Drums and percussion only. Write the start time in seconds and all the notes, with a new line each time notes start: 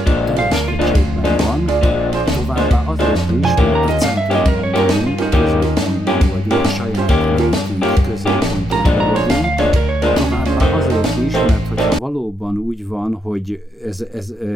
0.07 kick, ride
0.36 snare, ride
0.51 snare, ride
0.81 snare, ride
0.95 kick, snare, ride
1.25 snare, ride
1.39 snare, ride
1.68 snare, ride
1.83 kick, ride
2.13 snare, ride
2.27 snare, ride
2.58 snare, ride
2.71 kick, ride
3.00 snare, ride
3.15 snare
3.29 mid tom
3.44 floor tom
3.57 kick, ride
3.88 snare, ride
4.01 snare, ride
4.31 snare, ride
4.46 kick, ride
4.76 snare, ride
4.89 snare, ride
5.18 snare, ride
5.32 kick, ride
5.62 snare, ride
5.77 snare, ride
6.07 snare, ride
6.21 kick, snare, ride
6.51 snare, ride
6.64 snare, ride
6.95 snare, ride
7.09 kick, snare, ride
7.38 snare, ride
7.53 snare, ride
7.83 snare, ride
7.96 kick, ride
8.27 snare, ride
8.42 snare, ride
8.71 snare, ride
8.85 kick, ride
9.16 snare, ride
9.30 snare, ride
9.58 snare, ride
9.73 kick, ride
10.02 snare, ride
10.16 snare, ride
10.45 snare, ride
10.60 kick, snare, ride
10.90 snare, ride
11.04 snare, ride
11.35 snare, ride
11.49 kick, snare, ride
11.78 snare, ride
11.92 snare, ride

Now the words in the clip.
teljes egységben van, Továbbá azért is, mert a centrumban vagyunk, a középpontban vagyunk, a saját létünk középpontjába vagyunk, Továbbá azért is, mert hogyha valóban úgy van, hogy ez, ez